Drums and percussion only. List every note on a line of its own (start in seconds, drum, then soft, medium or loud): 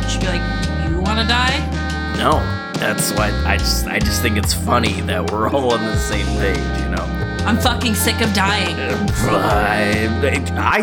0.02 closed hi-hat soft
0.21 snare medium
0.21 closed hi-hat medium
0.63 closed hi-hat medium
0.87 kick medium
1.06 closed hi-hat medium
1.29 closed hi-hat soft
1.48 snare loud
1.48 closed hi-hat medium
1.72 snare medium
1.90 closed hi-hat medium
2.14 snare soft
2.32 kick loud
2.32 closed hi-hat medium
2.74 snare loud
2.74 closed hi-hat medium
2.98 snare loud
2.98 closed hi-hat medium
3.17 snare loud
3.17 closed hi-hat medium
3.59 closed hi-hat medium
4.01 kick loud
4.01 closed hi-hat medium
4.01 darbuka tek medium
4.25 darbuka tek soft
4.43 kick medium
4.43 closed hi-hat medium
4.43 darbuka tek medium
4.67 darbuka tek soft
4.86 snare loud
4.86 closed hi-hat medium
4.86 darbuka tek medium
5.09 darbuka tek soft
5.28 closed hi-hat medium
5.28 darbuka tek medium
5.52 darbuka tek soft
5.70 closed hi-hat medium
5.70 darbuka tek medium
5.94 kick loud
6.12 open hi-hat medium
6.12 darbuka tek medium
6.37 darbuka tek soft
6.55 snare loud
6.55 closed hi-hat medium
6.55 darbuka tek medium
6.78 closed hi-hat soft
6.97 snare medium
6.97 closed hi-hat medium
6.97 darbuka tek loud
7.22 darbuka tek soft
7.22 darbuka dum medium
7.39 closed hi-hat medium
7.39 darbuka tek medium
7.63 kick medium
7.63 darbuka tek soft
7.81 closed hi-hat medium
7.81 darbuka tek loud
8.05 closed hi-hat soft
8.05 darbuka tek soft
8.24 snare loud
8.24 closed hi-hat medium
8.24 darbuka tek medium
8.47 snare medium
8.47 darbuka tek soft
8.66 closed hi-hat medium
8.66 darbuka tek medium
8.90 snare soft
8.90 darbuka tek soft
9.08 kick loud
9.08 closed hi-hat medium
9.08 darbuka tek medium
9.50 kick medium
9.50 closed hi-hat medium
9.50 darbuka tek medium
9.74 darbuka tek soft
9.93 snare loud
9.93 closed hi-hat medium
9.93 darbuka tek medium
10.35 closed hi-hat medium
10.35 darbuka tek medium
10.60 darbuka tek soft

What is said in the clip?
and she'll be like, Do you want to die? no, that's what I just I just think it's funny that we're all on the same page. You know, I'm fucking sick of dying. I, I